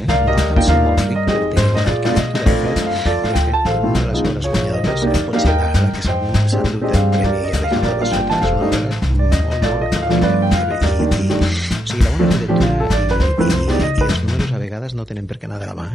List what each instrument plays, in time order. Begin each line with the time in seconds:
0.08 upright bass C2, grand piano A#4 D5 F5, brush sweep, kick, snare
0.28 grand piano G4 A#4 D#5
0.37 upright bass D2, kick, snare, hi-hat pedal
0.56 grand piano A#3 D4 D#4 F4 G5, kick
0.67 upright bass D#2, grand piano A#4 D5 F5, brush sweep, kick, snare
0.97 upright bass G2, kick, snare, hi-hat pedal
1.15 grand piano D#5
1.26 upright bass F2, grand piano G#3 C4 D#4 G4 G#4 D#5, brush sweep, kick, snare
1.56 upright bass G#2, grand piano C5, kick, snare, hi-hat pedal
1.66 snare
1.75 grand piano D#5, snare
1.86 upright bass A#2, grand piano F4 G#4 D5, snare
2.04 grand piano G#3 B3 D4 F4 D5, snare
2.16 upright bass B2, grand piano D#5, snare, hi-hat pedal
2.35 grand piano D#5, snare
2.45 upright bass A#2, grand piano A3 C4 D4 F4 A4 D5, brush sweep, kick, snare, crash
2.65 grand piano D#5, muted upright bass stroke
2.76 upright bass F#2, kick, snare, hi-hat pedal
2.86 grand piano F5
2.95 snare
3.05 upright bass F2, grand piano F4 A4 D5, brush sweep, kick, snare
3.24 grand piano F5, muted upright bass stroke, snare
3.33 upright bass D2, grand piano G5, kick, snare, hi-hat pedal
3.54 grand piano A5
3.65 upright bass A1, grand piano A4 C5 F5, brush sweep, kick, snare
3.83 grand piano A3 C4 E4 F4
3.95 upright bass B1, kick, snare, hi-hat pedal
4.13 grand piano G#3 B3 D#4 F4
4.24 upright bass C#2, brush sweep, kick, snare
4.44 grand piano F4 G#4 C#5
4.54 upright bass A#1, kick, snare, hi-hat pedal
4.73 grand piano D#5
4.84 upright bass C2, grand piano G4 A#4 D#5, brush sweep, kick, snare
5.02 grand piano A#3 D4 D#4 G4
5.06 grand piano D5
5.14 upright bass F2, kick, snare, hi-hat pedal
5.33 grand piano A#3 D4 D#4 G4 F5, snare
5.44 upright bass D#2, grand piano A#4 D#5 G5, brush sweep, kick, snare
5.74 upright bass G2, kick, snare, hi-hat pedal
5.93 muted upright bass stroke, snare
6.04 upright bass F2, grand piano C5 D#5 G5, brush sweep, kick, snare
6.34 upright bass G#2, kick, snare, hi-hat pedal
6.52 grand piano G#3 C4 D4 G4
6.64 upright bass A#2, brush sweep, kick, snare
6.81 grand piano G#3 C4 D4 G4 D#5
6.93 upright bass G2, grand piano F5, kick, snare, hi-hat pedal
7.12 grand piano F5, snare
7.23 upright bass D#2, grand piano G4 A#4 D5, brush sweep, kick, snare
7.44 grand piano D#5
7.53 upright bass D2, kick, snare, hi-hat pedal
7.64 grand piano F5
7.71 grand piano G3 A#3 D4 F4, snare
7.82 upright bass A#1, grand piano G4 A#4 D5, brush sweep, kick, snare
8.01 grand piano G3 A#3 D4 F4 F5
8.11 upright bass G1, grand piano G5, kick, snare, hi-hat pedal
8.30 grand piano A5, snare
8.41 upright bass F1, grand piano A4 C5 F5, brush sweep, kick, snare
8.61 grand piano G3 A3 D4 D#4, muted upright bass stroke
8.71 upright bass A1, kick, snare, hi-hat pedal
8.91 snare
9.02 upright bass C2, brush sweep, kick, snare
9.19 grand piano D5
9.31 upright bass D#2, grand piano D#5, kick, snare, hi-hat pedal
9.50 grand piano D#5, snare
9.62 upright bass A#1, grand piano F4 A4 D5, brush sweep, kick, snare
9.81 grand piano D#5
9.92 upright bass D2, kick, snare, hi-hat pedal
10.02 grand piano F5
10.10 grand piano F3 A3 B3 D4, snare
10.21 upright bass G2, grand piano F4 B4 D5, brush sweep, kick, snare
10.42 grand piano G5
10.51 upright bass F2, grand piano F5, kick, snare, hi-hat pedal
10.71 grand piano D#5
10.81 upright bass D#2, grand piano G4 A#4 D5, brush sweep, kick, snare
10.99 grand piano D#3 G3 A#3 D4
11.11 upright bass G2, kick, snare, hi-hat pedal
11.29 grand piano D#3 G3 A3 D4, snare
11.41 upright bass F2, brush sweep, kick, snare
11.70 upright bass A2, snare, hi-hat pedal
11.90 snare
12.00 upright bass D2, brush sweep, kick, snare, crash
12.19 grand piano F3 A3 C4 D4
12.30 upright bass A1, kick, snare, hi-hat pedal
12.48 grand piano F3 A3 C4 D4 G4
12.58 upright bass A#1, grand piano E4, brush sweep, kick, snare
12.63 grand piano F4
12.80 grand piano A4
12.90 upright bass A1, grand piano D5, kick, snare, hi-hat pedal
13.09 grand piano B4, snare
13.19 upright bass D2, grand piano C5, brush sweep, kick, snare
13.29 upright bass C2
13.38 upright bass A1, grand piano F3 A3 C4 E4 B4
13.49 upright bass C2, grand piano C5, kick, snare, hi-hat pedal
13.67 grand piano G#3 B3 D#4 G4, snare
13.71 grand piano D5
13.79 upright bass C#2, grand piano D#5, brush sweep, kick, snare
13.98 grand piano B4, kick
14.09 upright bass F2, kick, snare, hi-hat pedal
14.28 snare
14.39 upright bass C3, brush sweep, kick, snare